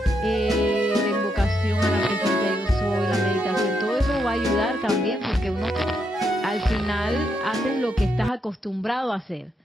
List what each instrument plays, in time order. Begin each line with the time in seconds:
0.02 upright bass C#2, violin B4, accordion G#5, kick, closed hi-hat
0.33 accordion F#5
0.48 steel-string acoustic guitar B3 C#4 E4 G#4, accordion E5, snare, closed hi-hat
0.74 accordion E5
0.90 steel-string acoustic guitar B3, accordion D#5
0.94 steel-string acoustic guitar C#4 E4 G#4, snare, closed hi-hat
1.11 accordion C#5
1.34 upright bass F#2, violin A4, accordion E5, kick, closed hi-hat
1.76 accordion D#5
1.82 steel-string acoustic guitar A3 C#4 E4 F#4, snare, closed hi-hat
2.21 steel-string acoustic guitar A3 C#4 E4, accordion C#5, snare, closed hi-hat
2.25 steel-string acoustic guitar F#4
2.65 accordion D#5
2.69 upright bass G#2, violin F#4, kick, closed hi-hat
2.93 accordion C#5
3.08 accordion C5
3.13 steel-string acoustic guitar G#3 C4 D#4 G#4, snare, closed hi-hat
3.38 accordion G#4
3.53 steel-string acoustic guitar G#3, accordion C5, snare, closed hi-hat
3.58 steel-string acoustic guitar C4 D#4 G#4
3.87 accordion D#5
3.92 violin D#4
3.98 upright bass C#2, violin E4, accordion C#5, kick, closed hi-hat
4.44 steel-string acoustic guitar B3 C#4 E4 G#4, snare, closed hi-hat
4.88 steel-string acoustic guitar B3 C#4 E4 G#4, violin G#4, snare, closed hi-hat
5.32 upright bass E2, violin F#4, kick, closed hi-hat
5.56 accordion B4
5.75 steel-string acoustic guitar G#3 D#4 E4 F#4, accordion D#5, closed hi-hat
5.98 accordion E5
6.14 accordion G#5
6.19 steel-string acoustic guitar G#3 D#4 E4 F#4, accordion F#5, snare, closed hi-hat
6.65 upright bass D#2, violin G4, accordion D#5, kick, closed hi-hat
7.09 steel-string acoustic guitar A#3 C#4 D#4 G4, accordion C#5, closed hi-hat
7.53 steel-string acoustic guitar A#3 C#4 D#4 G4, violin A#4, snare, closed hi-hat
7.97 upright bass B1, violin F#4, kick, closed hi-hat
8.21 accordion B4